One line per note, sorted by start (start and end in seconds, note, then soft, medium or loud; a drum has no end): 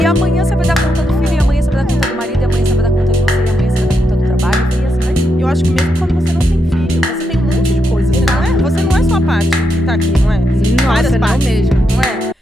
0.00 0.14 G2 medium
0.00 0.15 G3 medium
0.00 2.17 E4 medium
0.00 10.16 B4 medium
0.00 10.15 D5 medium
0.15 1.07 B1 medium
0.15 5.16 A3 medium
0.15 closed hi-hat medium
0.64 closed hi-hat medium
0.64 mid tom medium
0.76 6.98 F#4 medium
0.76 finger snap medium
0.76 closed hi-hat medium
0.95 closed hi-hat soft
1.09 1.69 B1 medium
1.26 closed hi-hat medium
1.40 kick loud
1.40 closed hi-hat medium
1.72 1.87 B1 medium
1.89 2.01 B1 medium
1.89 closed hi-hat medium
2.03 finger snap medium
2.03 closed hi-hat medium
2.21 closed hi-hat soft
2.35 3.57 F#1 medium
2.52 closed hi-hat medium
2.65 closed hi-hat medium
3.14 closed hi-hat soft
3.28 finger snap medium
3.28 closed hi-hat medium
3.46 closed hi-hat soft
3.59 3.87 B1 medium
3.76 closed hi-hat medium
3.90 5.13 B1 medium
3.90 kick medium
3.90 closed hi-hat medium
4.39 closed hi-hat medium
4.52 finger snap medium
4.52 closed hi-hat medium
4.71 closed hi-hat soft
5.01 closed hi-hat soft
5.16 6.07 E2 medium
5.16 10.16 G3 medium
5.16 closed hi-hat medium
5.56 11.29 E4 medium
5.64 closed hi-hat medium
5.64 mid tom medium
5.78 finger snap medium
5.78 closed hi-hat medium
5.95 closed hi-hat soft
6.10 6.69 E2 medium
6.26 closed hi-hat soft
6.40 kick loud
6.40 closed hi-hat medium
6.72 6.87 E2 medium
6.89 7.01 E2 medium
6.89 closed hi-hat medium
7.03 finger snap medium
7.03 closed hi-hat medium
7.20 closed hi-hat soft
7.33 8.56 B1 medium
7.51 closed hi-hat soft
7.65 closed hi-hat medium
7.84 closed hi-hat soft
8.13 closed hi-hat medium
8.13 mid tom medium
8.28 finger snap medium
8.28 closed hi-hat medium
8.45 closed hi-hat soft
8.59 8.87 E2 medium
8.77 closed hi-hat medium
8.90 10.13 E2 medium
8.90 kick loud
8.90 closed hi-hat medium
9.09 closed hi-hat soft
9.41 closed hi-hat medium
9.53 finger snap medium
9.53 closed hi-hat medium
9.70 closed hi-hat soft
10.01 closed hi-hat medium
10.15 11.06 B1 medium
10.15 12.33 A3 medium
10.15 kick loud
10.15 closed hi-hat medium
10.64 closed hi-hat medium
10.78 finger snap medium
10.78 closed hi-hat medium
10.82 12.33 F#4 medium
10.96 closed hi-hat soft
11.09 11.69 B1 medium
11.14 12.33 B4 medium
11.14 12.33 F#5 medium
11.27 closed hi-hat medium
11.41 closed hi-hat medium
11.71 11.87 B1 medium
11.71 kick loud
11.89 12.01 B1 medium
11.89 closed hi-hat medium
12.03 finger snap medium
12.03 closed hi-hat medium
12.21 closed hi-hat soft